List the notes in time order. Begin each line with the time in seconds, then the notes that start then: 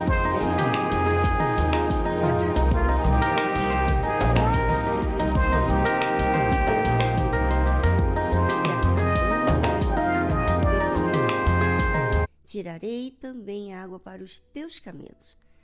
Already playing: F2 C3 F3 G#3 A#3 D#4 F4 G5
0.06 F3 G#3 D#4 C5 G5, kick, shaker
0.25 D#4
0.41 F2 G#4, shaker
0.58 G4, mid tom, open hi-hat, shaker
0.73 G4, finger snap, shaker
0.92 F2, open hi-hat
1.06 G#4, shaker
1.24 kick, open hi-hat, shaker
1.40 D#4, mid tom, shaker
1.58 D#2, open hi-hat
1.71 F3 G#3 D#4 F4, finger snap, shaker
1.88 F3 G#3 D#4, kick, open hi-hat, shaker
1.92 G5
2.05 F2 D#4, shaker
2.23 F4, mid tom
2.39 shaker
2.56 C2 D#4, open hi-hat, shaker
2.69 C3 D#3 A#3 C4 F4, kick, shaker
2.73 G4
2.88 D#4
2.98 G#4
3.04 C2 G4, mid tom, shaker
3.21 A#4, open hi-hat, shaker
3.37 A#4, finger snap, shaker
3.55 C2, open hi-hat
3.70 C5, shaker
3.88 kick, mid tom, open hi-hat, shaker
4.03 D#4 G#4, shaker
4.21 A#1, open hi-hat, frame drum
4.35 D#3 A#3 C4 D#4 F4 A#4, finger snap, frame drum, shaker
4.52 D#3 A#3 C4, kick, open hi-hat, shaker
4.56 G4
4.69 C2 D#4, mid tom, shaker
4.87 G4
5.02 kick, shaker
5.19 C2 D#4, open hi-hat, shaker
5.33 D#3 A#3 C4 G4 C5, kick, shaker
5.52 D#4, mid tom, open hi-hat
5.68 C2 G4, shaker
5.85 A#4, open hi-hat, shaker
6.00 A#4, finger snap, shaker
6.19 C2, open hi-hat
6.34 C5, mid tom, shaker
6.52 kick, open hi-hat, shaker
6.67 D#4, frame drum, shaker
6.84 A#1, open hi-hat
6.99 D#3 A#3 C4 F4 C5, finger snap, shaker
7.16 D#3 A#3 C4, kick, mid tom, open hi-hat, shaker
7.20 G4
7.33 C2 A#4, shaker
7.50 C5, open hi-hat
7.66 G4, shaker
7.83 F2 A#4, open hi-hat, shaker
7.97 F3 G#3 D#4, kick, shaker
8.01 G5
8.16 D#4
8.32 F2 C5, shaker
8.49 G4, open hi-hat, shaker
8.64 G4, finger snap, mid tom, shaker
8.83 F2, open hi-hat
8.97 G#4 D#5, shaker
9.15 kick, open hi-hat, shaker
9.30 D#4, shaker
9.47 D#2, mid tom, open hi-hat, frame drum
9.63 F3 G#3 D#4 F4, finger snap, frame drum, shaker
9.79 F3 G#3 D#4 G5, kick, open hi-hat, shaker
9.91 G5
9.97 F2 D#4 F5, shaker
10.14 F4
10.21 G5
10.30 D#5, kick, mid tom, shaker
10.47 F2 D#4, open hi-hat, shaker
10.61 F3 G#3 D#4 D5, kick, shaker
10.65 G5
10.80 D#4
10.90 D5
10.95 F2 C5, shaker
11.13 G4, mid tom, open hi-hat, shaker
11.28 G4, finger snap, shaker
11.46 F2, open hi-hat
11.61 G#4, shaker
11.79 kick, open hi-hat, shaker
11.94 D#4, mid tom, shaker
12.12 D#2, open hi-hat